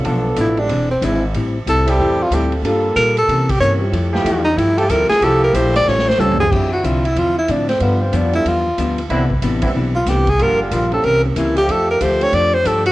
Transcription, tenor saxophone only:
X:1
M:4/4
L:1/16
Q:"Swing" 1/4=186
K:F
V:1 name="Tenor saxophone"
z4 E2 D4 ^B,2 E2 z2 | z4 A2 G4 F2 G2 z2 | z4 B2 A4 G2 _d2 z2 | z6 _E2 =E2 G2 B2 _A2 |
A2 B2 c2 d2 ^c2 ^B2 A2 _A2 | [K:Dm] G2 ^F2 =F2 E2 F2 E2 D2 C2 | =B,2 C2 D2 E2 F6- F z | z8 z2 F2 G2 ^G2 |
B2 D2 F2 A2 B2 _D2 E2 G2 | A2 B2 c2 ^c2 d2 =c2 A2 ^F2 |]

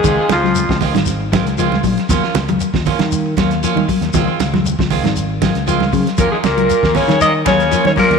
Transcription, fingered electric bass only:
X:1
M:4/4
L:1/16
Q:1/4=117
K:Ebdor
V:1 name="Fingered electric bass" clef=bass
D,, z D,,3 D,,2 A,,,4 D,,3 B,,, z | E,, z D,,2 z E,, z E,3 E,,2 z E, z E,, | D,, z D,,3 D,,2 A,,,4 D,,3 D, z | E,, z D,,2 z E,, z E,3 E,,2 z E, z E,, |]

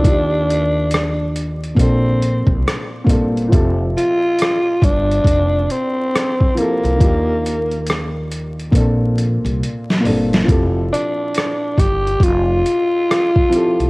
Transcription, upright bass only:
X:1
M:4/4
L:1/16
Q:"Swing 16ths" 1/4=69
K:F
V:1 name="Upright bass" clef=bass
_E,,8 B,,,3 C,, z2 G,,,2 | F,,,2 z4 G,,,2 F,,,2 z4 z C,, | _E,,8 B,,,3 C,, z2 G,,,2 | F,,,2 z4 G,,,2 F,,,2 z4 z C,, |]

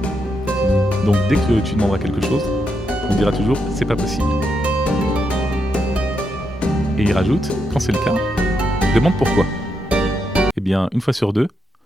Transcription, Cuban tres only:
X:1
M:4/4
L:1/8
Q:1/4=137
K:Gm
V:1 name="Cuban tres"
z2 c2 d e2 z | z2 c2 d ^f2 z | z3 c B c (3B A d | e G c e d4 |
z4 c E ^F A | [GBd] z [GBd] z2 [GBd] z [GBd] |]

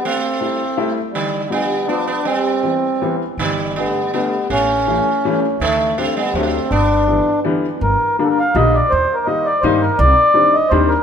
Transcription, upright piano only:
X:1
M:3/4
L:1/8
Q:"Swing" 1/4=164
K:G
V:1 name="Upright piano" clef=bass
z2 [G,A,CE] z [G,A,CE] z | z2 [=F,G,B,D] z [F,G,B,D] z | z2 [E,G,B,C] z [E,G,B,C] z | z2 [D,G,A,B,] z [D,G,A,B,] z |
z2 [E,G,A,^C] z [E,G,A,C] z | z2 [D,G,A,C] z [D,F,A,C] z | z2 [D,E,G,B,] z [D,E,G,B,] z | [K:Gm] z2 [D,G,B,D] z [D,G,B,D] z |
z2 [E,G,B,E] z [E,G,B,E] z | z2 [E,G,CD] z [E,G,CD] z |]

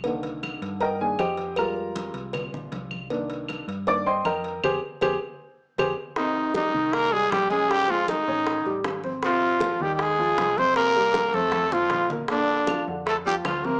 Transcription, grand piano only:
X:1
M:4/4
L:1/8
Q:1/4=157
K:Cm
V:1 name="Grand piano"
z4 [Begb] [Aa] [Gceg]2 | [Bb]3 z4 z | z4 [dd'] [cegc'] [Begb]2 | [GAc] z [GAc] z3 [GAc] z |
[C,C]2 [G,G] [E,E]2 [G,G]2 [_D,_D]- | [_D,_D] [A,A]2 [D_d]2 [G,G]2 [Cc] | [C,C]2 [F,F] [E,E]2 [F,F]2 [C,C]- | [C,C] [G,G]2 [Cc]2 [F,F]2 [B,B] |
[B,,B,]2 [F,F] [D,D]2 [F,F]2 [C,C] |]
V:2 name="Grand piano"
[D,E,B,]4- [D,E,B,] [E,B,D] z2 | [G,A,F]8 | [E,B,D]3 z [E,B,D] z3 | z8 |
z8 | z8 | z8 | z8 |
z8 |]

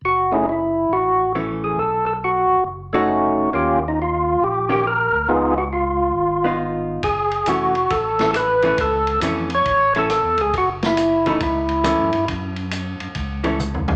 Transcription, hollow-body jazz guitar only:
X:1
M:4/4
L:1/8
Q:"Swing" 1/4=137
K:F#dor
V:1 name="Hollow-body jazz guitar"
z6 [E,A,C]2 | z4 z [A,DF] z2 | z4 z [D,^A,C=G] z2 | z4 z [B,D^E]3 |
z2 [E,A,C] z2 [E,A,C] z [E,A,C] | z2 [E,A,C] z2 [E,A,C] z2 | z3 [E,A,C] z2 [E,A,C] z | z4 z [E,A,C] z2 |]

